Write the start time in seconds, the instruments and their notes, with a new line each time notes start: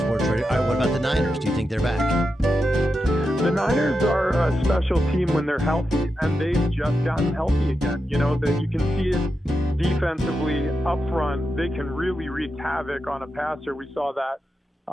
Already playing: upright bass C2, steel-string acoustic guitar A4, clarinet D5
0.19 steel-string acoustic guitar C3 E3 G3 C4 E4 A4, clarinet C5
0.37 steel-string acoustic guitar B4, clarinet D5
0.50 upright bass G1, steel-string acoustic guitar C3 E3 G3 C4 E4 A4 C5, clarinet E5
0.70 steel-string acoustic guitar G3 C4 E4 A4
0.83 steel-string acoustic guitar C3 E3 G3 C4 E4 A4, clarinet D5
1.03 steel-string acoustic guitar A4, clarinet C5
1.13 upright bass D2, steel-string acoustic guitar D3 F3 C4 D4 A4
1.45 steel-string acoustic guitar D3 F3 C4 D4 A4
1.77 upright bass A1, steel-string acoustic guitar D3 F3 C4 D4 A4
1.97 steel-string acoustic guitar C4 D4 A4 D5, clarinet F5
2.10 steel-string acoustic guitar D3 F3 C4 D4 A4
2.40 upright bass G1, steel-string acoustic guitar D3 F3 B3, clarinet D5
2.44 steel-string acoustic guitar D4 G4 B4
2.62 steel-string acoustic guitar G4, clarinet C5
2.74 steel-string acoustic guitar D3 F3 B3 D4 G4
2.94 steel-string acoustic guitar G4, clarinet B4
3.04 upright bass D2, steel-string acoustic guitar D3 F3 B3 D4 F4 G4, clarinet A4
3.24 steel-string acoustic guitar B3 D4 E4 G4, clarinet G4
3.38 steel-string acoustic guitar D3 F3 B3 D4 F4 G4, clarinet A4
3.56 steel-string acoustic guitar G4, clarinet B4
3.67 upright bass C2, steel-string acoustic guitar C3 E3 G3 C4 E4 A4, clarinet C5
4.00 steel-string acoustic guitar C3 E3 G3 C4 E4 A4
4.30 upright bass B1, steel-string acoustic guitar C3 E3 G3 C4 E4
4.34 steel-string acoustic guitar A4
4.50 steel-string acoustic guitar G3 C4 E4 A4
4.62 upright bass C2, steel-string acoustic guitar C3 E3 G3 C4 E4 A4
4.95 upright bass D2, steel-string acoustic guitar D3 F3 C4 D4 A4
5.28 steel-string acoustic guitar D3 F3 C4 D4 A4
5.58 upright bass A1, steel-string acoustic guitar D3 F3 C4 D4 A4
5.91 steel-string acoustic guitar D3 F3 C4 D4 A4
6.22 upright bass G1, steel-string acoustic guitar D3 F3 B3 D4 G4
6.52 upright bass A1, steel-string acoustic guitar D3 F3 B3 D4 G4
6.84 upright bass B1, steel-string acoustic guitar D3 F3 B3 D4 G4
7.16 upright bass C2, steel-string acoustic guitar D3 F3 B3 D4 G4
7.48 upright bass D2, steel-string acoustic guitar D3 F3 C4 D4 A4
7.81 upright bass C2, steel-string acoustic guitar D3 F3 C4 D4 A4
8.12 upright bass B1, steel-string acoustic guitar D3 F3 C4 D4 A4
8.45 upright bass A1, steel-string acoustic guitar D3 F3 C4 D4 A4
8.78 upright bass G1, steel-string acoustic guitar D3 F3 B3 D4 G4
9.12 steel-string acoustic guitar D3 F3 B3 D4 G4
9.45 upright bass D2, steel-string acoustic guitar D3 F3 B3 D4 G4
9.83 steel-string acoustic guitar D3 F3 B3 D4 G4
10.18 upright bass C2, steel-string acoustic guitar C3 G3 B3 E4 G4